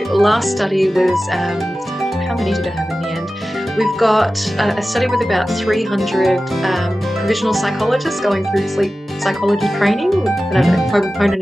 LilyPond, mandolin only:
\new Staff \with { instrumentName = "Mandolin" } { \time 4/4 \key g \mixolydian \tempo 4 = 232 d''8 g''8 r2 r8 bes''8 | b''8 a''8 g''8 f''8 g''8 b'8 d''8 g''8 | a''8 g''8 f''8 g''8 a''8 g''8 f''8 e''8 | d''8 ees''8 e''8 f''8 g''8 b''8 r4 |
r4. c''8 b'8 d''8 g''8 b''8 | c'''8 a''8 f''8 c''8 a'8 c''8 r8 a''8 | g''8 f''8 e''8 d''8 e''8 g'8 c''8 e''8 | d''8 b'8 g'8 a'8 b'8 c''8 d''8 ees''8 |
d''8 g''8 r2 r8 bes''8 | b''8 a''8 g''8 f''8 g''8 b'8 d''8 g''8 | a''8 g''8 f''8 g''8 a''8 g''8 f''8 e''8 | }